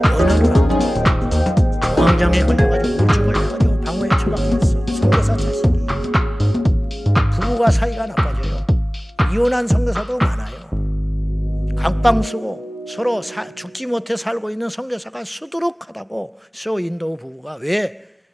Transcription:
Already playing: D#4 G#4 A#4 C5 D#5 F5 G5
0.04 kick, clap, cabasa
0.19 D#2 C#4 D#4 F4 G#4, cabasa
0.30 D#2, open hi-hat, cabasa
0.37 closed hi-hat
0.44 closed hi-hat, high conga, cabasa
0.55 D#2 C#4 D#4 F4 G#4, kick, closed hi-hat, cabasa
0.70 C#4 D#4 F4 G#4, low conga, cabasa
0.79 open hi-hat, high conga, cabasa
0.96 D#1, closed hi-hat, cabasa
1.06 kick, clap, closed hi-hat, cabasa
1.21 high conga, cabasa
1.31 D#2, open hi-hat, cabasa
1.46 closed hi-hat, low conga, cabasa
1.57 kick, closed hi-hat, high conga, cabasa
1.72 cabasa
1.82 D#1, clap, open hi-hat, cabasa
1.97 A#1 C#4 D#4 F4 G#4, closed hi-hat, high conga, cabasa
2.08 kick, clap, cabasa
2.23 C#2, cabasa
2.33 open hi-hat, cabasa
2.41 closed hi-hat
2.48 closed hi-hat, high conga, cabasa
2.59 G#1 A#3 C#4 F#4 G#4 C#5, kick, closed hi-hat
2.67 C#5
2.74 A#3 C#4 F#4 A#4
2.84 open hi-hat, high conga
2.99 G#2, closed hi-hat, low conga
3.09 G#4, kick, clap, closed hi-hat
3.23 F#5, high conga
3.35 G#1, clap, open hi-hat
3.50 closed hi-hat
3.60 G#1, kick, closed hi-hat, high conga
3.86 open hi-hat
4.01 closed hi-hat, high conga
4.11 kick, clap
4.26 G#1 A#3 C#4 F#4 G#4
4.37 G#1, open hi-hat
4.51 closed hi-hat, high conga
4.62 G#1, kick, closed hi-hat
4.87 open hi-hat, high conga
5.02 G#2, closed hi-hat, low conga
5.13 kick, clap, closed hi-hat
5.28 high conga
5.38 G#1, open hi-hat
5.53 closed hi-hat
5.64 F2, kick, closed hi-hat, high conga
5.89 F#1, clap, open hi-hat
5.97 F5
6.04 closed hi-hat, high conga
6.15 kick, clap
6.40 G#2, open hi-hat
6.54 closed hi-hat, high conga
6.65 G#1, kick, closed hi-hat
6.91 open hi-hat
7.06 G#2, closed hi-hat
7.16 kick, clap, closed hi-hat
7.42 G#1, clap, open hi-hat
7.57 closed hi-hat
7.67 G#1, kick, closed hi-hat
7.92 open hi-hat
8.07 closed hi-hat
8.18 kick, clap
8.33 G#1
8.43 G#1, open hi-hat
8.58 closed hi-hat
8.69 kick, closed hi-hat
8.94 open hi-hat
9.09 closed hi-hat
9.20 kick, clap, closed hi-hat
9.45 open hi-hat
9.60 closed hi-hat
9.70 kick, closed hi-hat
9.96 clap, open hi-hat
10.11 closed hi-hat
10.21 kick, clap
10.47 open hi-hat
10.62 closed hi-hat
10.72 G#1 F#4
10.81 B4
10.89 D#5

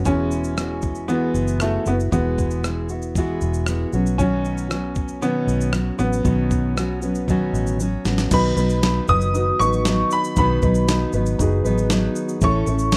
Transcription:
0.04 E1 E3 G#3 B3 C#4 E4 F#4, kick, shaker
0.31 shaker
0.44 shaker
0.56 G#3 B3 E4 F#4, cross-stick, shaker
0.82 kick, shaker
0.95 shaker
1.08 E3 G#3 B3 E4 F#4, shaker
1.34 F#1, shaker
1.48 shaker
1.60 G#3 A3 B3 E4 F#4, cross-stick, shaker
1.86 F#1 B3 E4 F#4, shaker
2.00 shaker
2.11 E1 E3 G#3 B3 E4 F#4, kick, shaker
2.38 kick, shaker
2.51 shaker
2.63 G#3 B3 E4 F#4, cross-stick, shaker
2.89 E4 F#4, shaker
2.93 B3
3.02 shaker
3.15 E3 G#3 B3 E4 F#4, kick, shaker
3.41 E1, shaker
3.54 shaker
3.66 G#3 B3 E4 F#4, cross-stick, shaker
3.93 B1 F#3 B3 C#4 F#4, shaker
4.06 shaker
4.18 B2 D#3 F#3 B3 C#4 F#4, kick, shaker
4.45 shaker
4.58 shaker
4.70 F#3 B3 C#4 F#4, cross-stick, shaker
4.95 kick, shaker
5.08 shaker
5.21 B2 D#3 F#3 B3 C#4 F#4, shaker
5.47 B1, shaker
5.61 shaker
5.72 F#3 B3 C#4 F#4, cross-stick, shaker
5.98 A1 F#3 B3 C#4 F#4, shaker
6.13 shaker
6.23 B1 B2 D#3 F#3 B3 C#4 F#4, kick, shaker
6.51 kick, shaker
6.76 F#3 B3 C#4 F#4, cross-stick, shaker
7.02 F#3 B3 C#4 F#4, shaker
7.15 shaker
7.28 B2 D#3 F#3 B3 C#4 F#4, kick, shaker
7.53 A1, shaker
7.67 shaker
7.80 F#3 B3 C#4 F#4, shaker
8.05 A1 F#3 B3 C#4 F#4, snare, shaker
8.18 snare, shaker
8.31 B1 B2 D#3 F#3 B3 D#4 F#4 B4 B5, kick, crash, shaker
8.56 B1 F#3 B3 D#4 B4, shaker
8.70 shaker
8.82 F#3 B3 D#4 B4, snare, shaker
9.08 F#1 B3 D#4 B4 D#6, kick, shaker
9.12 F#3
9.21 shaker
9.34 D#4 F#4 B4, shaker
9.59 A1 B3 D#4 B4 C#6, shaker
9.64 F#3
9.73 shaker
9.85 F#3 B3 D#4, snare, shaker
9.90 B4
10.11 B5, shaker
10.24 shaker
10.36 B1 B2 D#3 F#3 B3 D#4 F#4 B4 B5, kick, shaker
10.62 B1 F#3 B3 D#4 B4, kick, shaker
10.75 shaker
10.87 F#3 B3 D#4 B4, snare, shaker
11.13 G#1 B3 D#4 B4, shaker
11.17 F#3
11.26 shaker
11.39 F#1 D#4 F#4 G#4, kick, shaker
11.64 A1 F#3 B3 D#4 B4, shaker
11.78 shaker
11.90 F#3 B3 D#4, snare, shaker
11.94 B4
12.16 shaker
12.29 shaker
12.41 A1 A2 C#3 E3 A3 C#4 E4 A4 C#5 C#6, kick, shaker
12.67 A1 C#4 E4 A4, shaker
12.71 A3
12.79 shaker
12.92 A3, snare, shaker

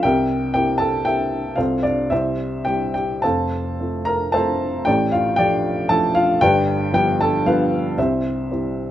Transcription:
0.03 C2 C3 G4 A#4 E5 G5
0.54 A#3 C4 E4 G4 G5
0.78 A4 A5
1.04 A#3 C4 E4 G4 E5 G5
1.56 C2 C3 F4 A4 C5 F5
1.83 D4 D5
2.10 C2 C3 E4 G4 C5 E5
2.65 G3 C4 E4 G4 G5
2.94 G4 G5
3.22 F1 F2 A4 C5 F5 A5
3.80 A3 C4 F4
4.05 A#4 A#5
4.32 A3 C4 F4 A4 C5 A5
4.85 A1 A2 G4 D5 G5
5.12 F4 F5
5.36 F3 A3 D4 G4 D5 G5
5.89 F3 A3 D4 A4 A5
6.15 F4 F5
6.41 G1 G2 G4 B4 D5 G5
6.93 F3 G3 B3 G4 G5
7.21 A4 A5
7.46 F3 G3 B3 F4 B4 F5
7.98 C2 C3 E4 G4 C5 E5
8.51 G3 C4 E4

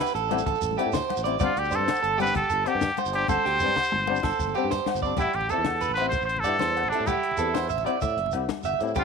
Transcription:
Already playing: E4
0.00 B4, low agogo
0.07 shekere
0.15 A1 A4, closed hi-hat, low conga
0.23 low conga
0.29 G3 C4 E4, closed hi-hat, high conga, low agogo
0.38 shekere
0.46 A1 A4, kick, closed hi-hat, low conga
0.55 low conga, shekere
0.62 A1, closed hi-hat, shekere
0.71 high conga
0.77 G3 C4 E4 G4, closed hi-hat, low agogo, shekere
0.86 A2
0.93 C5, snare, closed hi-hat, low conga, shekere
1.02 shekere
1.10 closed hi-hat, high conga, low conga, low agogo
1.17 A1, low conga, shekere
1.24 G3 C4 E4 D5, closed hi-hat
1.40 G1 G3 C4 D4 F4 D5, kick, closed hi-hat, high conga, low conga, low agogo, shekere
1.57 D2 G4, closed hi-hat
1.64 shekere
1.71 G2 G3 C4 C5, closed hi-hat, shekere
1.75 D4 A4
1.80 high conga
1.88 snare, closed hi-hat, low conga, low agogo
1.95 shekere
2.03 G1 A4, closed hi-hat, low conga
2.13 low conga
2.17 G3 C4 D4 G4 B4, closed hi-hat, high conga, low agogo
2.27 shekere
2.35 G1 A4, kick, closed hi-hat, low conga
2.42 low conga, shekere
2.50 G1 A4, closed hi-hat, shekere
2.64 G3 C4 G4, muted clean electric guitar stroke, muted steel-string acoustic guitar stroke, closed hi-hat, low agogo, shekere
2.75 G2
2.81 snare, closed hi-hat, low conga, shekere
2.89 shekere
2.97 C5, closed hi-hat, high conga, low conga, low agogo
3.06 G1, shekere
3.12 G3 G4, muted steel-string acoustic guitar stroke, closed hi-hat
3.16 D4
3.28 G1 A4 C5, kick, high tom, high conga, low conga, low agogo, shekere
3.38 low conga
3.45 D2 G4, snare
3.53 low conga
3.60 G2 G3 C4, low conga, shekere
3.64 D4
3.68 high conga, low conga
3.76 muted clean electric guitar stroke, snare, low conga, low agogo, shekere
3.83 shekere
3.92 G1, muted clean electric guitar stroke, mid tom, shekere
4.00 low conga
4.07 G3 C4 D4, high conga, low agogo
4.16 low conga, shekere
4.23 G1 A4, kick, snare, low conga
4.32 shekere
4.39 G1, kick, low conga, shekere
4.47 high conga, shekere
4.55 G3 C4 D4 G4, low conga, low agogo, shekere
4.64 G2
4.70 C5, snare, low conga, shekere
4.86 snare, high conga, low agogo
4.95 G1, shekere
5.02 G3 C4 D4 D5, kick, shekere
5.10 low conga
5.17 A1 G3 E4 G4, muted steel-string acoustic guitar stroke, kick, closed hi-hat, high conga, low conga, low agogo, shekere
5.21 E4
5.26 low conga
5.33 A1 G4, closed hi-hat
5.41 low conga
5.49 G3 C4 A4, closed hi-hat, shekere
5.53 E4
5.58 E2
5.64 snare, closed hi-hat, high conga, low conga, low agogo
5.72 low conga
5.81 B4, closed hi-hat, shekere
5.89 A1, low conga
5.94 G3 B4 C5, closed hi-hat, low agogo
6.00 C4 E4
6.09 C5, kick, closed hi-hat, high conga, low conga, shekere
6.20 A1, low conga, shekere
6.25 C5, closed hi-hat, shekere
6.36 A4, low conga
6.44 G2 G3 D5, muted steel-string acoustic guitar stroke, closed hi-hat, low agogo, shekere
6.48 E4
6.59 E2 C5, snare, closed hi-hat, high conga, low conga
6.68 shekere
6.77 closed hi-hat, low agogo
6.83 A1, low conga
6.89 G3 C4 D4 A4, closed hi-hat, shekere
6.94 E4
7.00 A2, shekere
7.07 E4 G4, kick, closed hi-hat, high conga, low conga, low agogo, shekere
7.17 low conga
7.23 closed hi-hat
7.31 low conga
7.37 E2 G3 C4 E4 A4, closed hi-hat, shekere
7.54 C5, snare, closed hi-hat, high conga, low conga, low agogo
7.62 low conga
7.70 A1 E5, closed hi-hat, shekere
7.78 low conga, shekere
7.84 G3 C4 E4 D5, closed hi-hat, low agogo
8.01 A2 E5, kick, closed hi-hat, high conga, low conga, shekere
8.08 low conga, shekere
8.17 G1, closed hi-hat
8.26 low conga
8.32 C2 G3 C4, closed hi-hat, low agogo, shekere
8.36 muted steel-string acoustic guitar stroke
8.49 snare, closed hi-hat, high conga, low conga
8.63 G1 E5, closed hi-hat, low agogo, shekere
8.73 low conga
8.79 A2 G3 C4 E4, closed hi-hat, shekere
8.87 shekere
8.95 G1 G3 C4 D4 F4 G4, kick, closed hi-hat, high conga, low conga, low agogo, shekere

